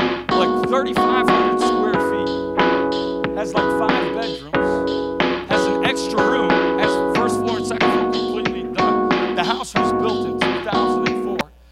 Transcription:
Already playing: upright bass G#1
0.29 tine electric piano G#2 G#3 A#3 B3 F#4, kick, tambourine
0.63 kick
0.95 tine electric piano G#2 G#3 A#3 B3 F#4, kick, tambourine
1.27 tine electric piano G#2 G#3 A#3 B3 F#4, snare
1.60 tine electric piano G#2 G#3 A#3 B3 F#4, tambourine
1.93 upright bass F#1, tine electric piano F#3 C#4 E4 G#4 B4, kick
2.26 tambourine
2.57 tine electric piano F#3 C#4 E4 G#4 B4, snare
2.92 tambourine
3.24 kick
3.43 muted upright bass stroke
3.55 upright bass E1, tine electric piano F#3 C#4 E4 G#4 B4, kick, tambourine
3.89 snare
4.22 tambourine
4.53 upright bass F#1, tine electric piano F#3 C#4 E4 G#4 B4, kick
4.87 tambourine
5.20 snare
5.51 tine electric piano F#3 C#4 E4 G#4 B4, kick, tambourine
5.85 kick
6.17 tine electric piano F#3 C#4 E4 G#4 B4, kick, tambourine
6.49 tine electric piano F#3 C#4 E4 G#4 B4, snare
6.81 tine electric piano F#3 C#4 E4 G#4 B4, kick, tambourine
7.14 upright bass G#1, tine electric piano G#2 G#3 A#3 B3 F#4, kick, closed hi-hat
7.47 tambourine, shaker
7.80 tine electric piano G#2 G#3 A#3 B3 F#4, snare, closed hi-hat
8.13 tambourine, shaker
8.45 kick, closed hi-hat
8.64 muted upright bass stroke
8.77 upright bass F#1, tine electric piano G#2 G#3 A#3 B3 F#4, kick, closed hi-hat, tambourine, shaker
9.11 snare, closed hi-hat
9.43 tambourine, shaker
9.74 upright bass G#1, tine electric piano G#2 G#3 A#3 B3 F#4, kick, closed hi-hat
10.08 tambourine, shaker
10.41 snare, closed hi-hat
10.72 tine electric piano G#2 G#3 A#3 B3 F#4, kick, tambourine, shaker
11.06 kick, closed hi-hat

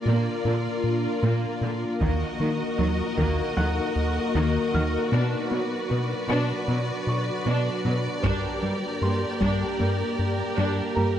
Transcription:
Already playing: ambient pad A#3 D4 F4 A#4, viola section F4, violin section A#4 D5
0.06 analog synth bass A#2, cello section A#2, synth arpeggio sound A#3, viola section A#3
0.45 analog synth bass A#2, cello section A#2, viola section D3, synth arpeggio sound D4
0.84 analog synth bass A#2
1.23 analog synth bass A#2, cello section A#2, viola section A#3, synth arpeggio sound A#3
1.61 analog synth bass A#2, cello section A#2, viola section D3, synth arpeggio sound D4
2.01 analog synth bass D#2, synth arpeggio sound D#3, cello section D#3, viola section A#3 F#4, ambient pad A#3 D#4 F#4 A#4, violin section A#4 D#5, taiko
2.39 viola section D#3, analog synth bass D#3, cello section D#3, synth arpeggio sound A#3
2.78 analog synth bass D#2, cello section D#3, viola section F#3, synth arpeggio sound F#3
3.17 analog synth bass D#2, synth arpeggio sound D#3, cello section D#3, viola section A#3, taiko
3.56 analog synth bass D#2, viola section D#3, cello section D#3, synth arpeggio sound F#3, felt piano F#5 F#6
3.96 analog synth bass D#2
4.34 analog synth bass D#2, synth arpeggio sound D#3, cello section D#3, viola section A#3
4.73 analog synth bass D#2, viola section D#3, cello section D#3, synth arpeggio sound F#3, felt piano F6
5.12 analog synth bass B2, cello section B2, ambient pad F#3 D4 B4, synth arpeggio sound B3, viola section D4, violin section B4 D5
5.51 cello section B2, viola section F#3, analog synth bass B3, synth arpeggio sound F#4
5.90 cello section B2, analog synth bass B2, viola section B3, synth arpeggio sound D4
6.29 cello section B2, analog synth bass B2, synth arpeggio sound B3, viola section D4
6.68 analog synth bass B2, cello section B2, viola section F#3, synth arpeggio sound D4
7.07 analog synth bass B2, felt piano C#6
7.46 analog synth bass B2, cello section B2, synth arpeggio sound B3, viola section D4
7.85 analog synth bass B2, cello section B2, viola section F#3, synth arpeggio sound D4
8.23 analog synth bass G2, cello section G2, synth arpeggio sound G3, ambient pad A#3 G4 A#4, viola section D4 G4, violin section A#4, taiko
8.63 cello section G2, analog synth bass G3, viola section G3, synth arpeggio sound D4
9.02 analog synth bass G2, cello section G2, synth arpeggio sound A#3, viola section A#3, felt piano C6
9.41 analog synth bass G2, cello section G2, synth arpeggio sound G3, viola section D4, taiko
9.80 cello section G2, analog synth bass G2, viola section G3, synth arpeggio sound A#3
10.19 analog synth bass G2
10.58 analog synth bass G2, cello section G2, synth arpeggio sound G3, viola section D4
10.95 analog synth bass G2, cello section G2, viola section G3, synth arpeggio sound A#3, felt piano A#4 A#5

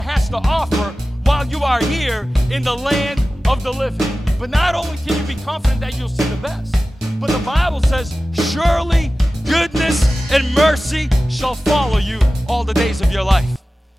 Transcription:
Already playing: fingered electric bass D2
0.17 kick, closed hi-hat
0.30 fingered electric bass F#2
0.44 fingered electric bass A1, kick, closed hi-hat
0.57 fingered electric bass D2, closed hi-hat
0.70 fingered electric bass C#2, snare, closed hi-hat
0.98 fingered electric bass A#1, closed hi-hat
1.26 fingered electric bass B1, kick, closed hi-hat
1.40 closed hi-hat
1.52 fingered electric bass C#2, closed hi-hat
1.80 fingered electric bass B1, snare, closed hi-hat
2.09 closed hi-hat
2.22 fingered electric bass B2
2.35 fingered electric bass B2, kick, closed hi-hat
2.63 fingered electric bass F#1, closed hi-hat
2.77 closed hi-hat
2.90 fingered electric bass A1, snare, closed hi-hat
3.04 snare
3.17 fingered electric bass F1, kick, closed hi-hat
3.30 fingered electric bass F#1
3.44 fingered electric bass G1, kick, closed hi-hat
3.60 closed hi-hat
3.72 fingered electric bass A1, closed hi-hat
3.99 snare, closed hi-hat
4.27 fingered electric bass G1, kick, closed hi-hat
4.54 fingered electric bass G2, kick, closed hi-hat
4.82 fingered electric bass D2, snare, closed hi-hat
4.96 closed hi-hat
5.09 fingered electric bass D2, snare, closed hi-hat
5.24 snare
5.36 fingered electric bass G2, closed hi-hat
5.64 fingered electric bass A1, kick, closed hi-hat
5.92 fingered electric bass B1, closed hi-hat
6.19 snare, closed hi-hat
6.46 fingered electric bass A1, closed hi-hat
6.74 kick, closed hi-hat
6.88 muted fingered electric bass stroke
7.01 fingered electric bass A2, snare, closed hi-hat
7.27 fingered electric bass A1, snare, closed hi-hat
7.42 snare
7.56 fingered electric bass C2, kick, closed hi-hat
7.69 fingered electric bass C#2
7.83 fingered electric bass D2, kick, closed hi-hat
7.98 closed hi-hat
8.11 fingered electric bass E2, closed hi-hat
8.38 snare, closed hi-hat
8.65 fingered electric bass D2, kick, closed hi-hat
8.92 fingered electric bass B1, kick, closed hi-hat
9.19 kick, snare, closed hi-hat
9.34 fingered electric bass A1, closed hi-hat
9.47 fingered electric bass D2, snare
9.73 fingered electric bass B1, snare
9.88 fingered electric bass C#2, snare
10.01 fingered electric bass B1, kick, crash
10.16 closed hi-hat
10.29 fingered electric bass C#2, closed hi-hat
10.56 snare, closed hi-hat
10.84 fingered electric bass B1, closed hi-hat
11.11 fingered electric bass B2, kick, closed hi-hat
11.39 fingered electric bass F#1, snare, closed hi-hat
11.53 closed hi-hat
11.66 fingered electric bass B1, snare, closed hi-hat
11.80 snare
11.93 kick, open hi-hat
12.07 fingered electric bass A1
12.21 fingered electric bass B1, kick, closed hi-hat
12.35 closed hi-hat
12.48 fingered electric bass C#2, closed hi-hat
12.75 snare, closed hi-hat
13.03 fingered electric bass B1, kick, closed hi-hat
13.31 fingered electric bass B2, kick, closed hi-hat

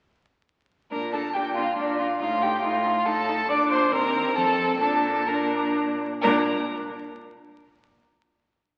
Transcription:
0.91 cello A#2, viola D4, violin A#4 A#5
1.13 viola D4, violin A4 A5
1.34 cello A#2, viola D4, violin G4 G5
1.55 viola D4, violin F4 F5
1.76 cello A#2, violin D4 D5, viola D4
1.98 viola D4, violin F4 F5
2.19 cello A2, viola D#4, violin F4 F5
2.42 viola D#4, violin G4 G5
2.63 cello A2, viola D#4, violin F4 F5
2.85 viola D#4
3.05 cello A2, viola D#4, violin A4 A5
3.28 viola D#4
3.48 cello A#2, viola D4, violin D5 D6
3.70 violin C5 C6
3.92 cello D#2, viola C4, violin A#4 A#5
4.36 cello F2, viola C4, violin A4 A5
4.80 cello A#2, viola D4, violin A4 A5
5.26 viola D4, violin A#4 A#5
6.21 cello A#2, viola D4, violin A#4 A#5

